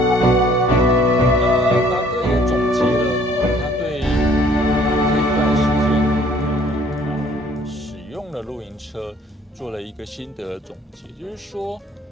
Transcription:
0.00 0.68 B1 medium
0.00 0.68 B2 loud
0.00 0.22 F#4 medium
0.00 2.21 F#4 loud
0.00 0.23 A4 loud
0.00 0.22 B4 medium
0.00 0.23 D5 medium
0.00 2.21 D5 loud
0.00 0.70 F#5 loud
0.00 0.71 F#5 loud
0.20 0.30 B1 loud
0.20 0.30 B2 loud
0.20 0.28 B3 medium
0.20 0.28 D4 medium
0.20 0.29 F#4 medium
0.20 0.66 F#4 medium
0.20 0.66 B4 medium
0.20 2.07 B4 loud
0.20 0.30 D5 medium
0.20 0.66 D5 medium
0.68 1.17 B1 loud
0.68 0.77 B1 loud
0.68 1.17 B2 medium
0.68 0.78 B2 loud
0.68 0.78 B3 loud
0.68 0.77 D4 loud
0.68 0.77 F#4 loud
0.68 0.77 D5 medium
0.68 2.24 E5 loud
0.68 2.22 E5 loud
1.18 1.27 B1 loud
1.18 1.28 B2 loud
1.18 1.27 B3 medium
1.18 1.27 D4 medium
1.18 1.66 F#4 medium
1.18 1.27 F#4 medium
1.18 1.66 B4 medium
1.18 1.27 D5 medium
1.18 1.67 D5 medium
1.69 1.79 B1 medium
1.69 1.78 B2 loud
1.69 1.79 B3 medium
1.69 1.80 D4 medium
1.69 1.78 F#4 medium
1.69 2.21 F#4 medium
1.69 2.21 B4 medium
1.69 1.77 D5 medium
1.69 2.21 D5 medium
2.22 2.80 B1 medium
2.22 2.33 B1 loud
2.22 2.80 B2 medium
2.22 2.32 B2 loud
2.22 2.33 B3 medium
2.22 2.33 D4 medium
2.22 2.31 F#4 medium
2.22 3.10 F#4 medium
2.22 3.57 F#4 loud
2.22 2.30 D5 medium
2.22 3.56 D5 loud
2.22 4.03 D5 loud
2.22 4.00 D5 loud
2.79 2.89 B1 medium
2.79 2.90 B2 medium
2.79 2.87 B3 medium
2.79 2.88 D4 medium
2.79 3.38 F#4 medium
2.79 2.90 F#4 medium
2.79 3.38 B4 medium
2.79 2.90 D5 medium
2.79 3.39 D5 medium
3.40 3.50 B1 medium
3.40 3.50 B2 medium
3.40 3.49 B3 medium
3.40 3.48 D4 medium
3.40 3.99 F#4 medium
3.40 3.51 F#4 medium
3.40 4.00 B4 medium
3.40 3.51 D5 medium
3.40 4.00 D5 medium
4.01 7.45 D2 medium
4.01 7.47 D2 medium
4.01 7.46 D3 medium
4.01 7.46 F#3 medium
4.01 7.44 A3 medium
4.01 7.44 D4 medium
4.01 7.46 F#4 medium
4.01 7.48 F#4 medium
4.01 7.47 A4 medium
4.01 7.45 D5 loud
4.01 7.46 D5 medium
4.01 7.45 F#5 loud
4.01 concert bass drum medium
4.01 crash medium
4.05 7.48 D5 medium
4.11 7.54 D3 medium
4.18 7.61 F#4 medium
4.25 7.68 A4 medium
4.32 7.75 D5 medium
4.39 7.82 A5 medium

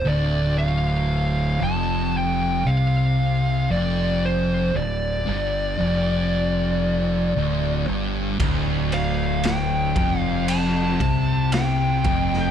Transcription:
0.05 1.58 D1 loud
0.05 1.60 D2 loud
0.05 0.58 D5 loud
0.58 1.65 F5 medium
1.61 2.62 F1 loud
1.61 2.64 F2 loud
1.61 2.16 A5 medium
2.17 2.69 G5 loud
2.66 3.67 C2 medium
2.66 3.69 C3 loud
2.66 3.71 F5 medium
3.70 4.71 F1 medium
3.70 4.73 F2 loud
3.70 4.25 D5 medium
4.25 4.73 C5 medium
4.74 5.24 D1 medium
4.74 5.16 D2 medium
4.74 7.85 D5 medium
5.26 5.76 G1 loud
5.26 5.77 G2 loud
5.78 7.32 F1 loud
5.78 7.34 F2 loud
7.35 7.85 D1 medium
7.35 7.86 D2 medium
7.88 8.37 G1 medium
7.88 8.38 G2 loud
8.40 9.93 D1 loud
8.40 9.95 D2 loud
8.40 kick loud
8.40 ride loud
8.92 9.47 F5 medium
8.92 ride medium
9.43 10.21 G5 loud
9.43 snare loud
9.43 ride medium
9.96 10.97 F1 medium
9.96 11.00 F2 medium
9.96 kick loud
9.96 ride medium
10.21 10.48 F5 loud
10.48 11.53 A5 loud
10.48 ride loud
11.00 12.01 C2 loud
11.00 12.04 C3 medium
11.00 kick loud
11.00 ride medium
11.52 12.51 G5 medium
11.52 snare loud
11.52 ride loud
12.04 12.51 F1 medium
12.04 12.51 F2 loud
12.04 kick loud
12.04 ride medium
12.33 snare soft

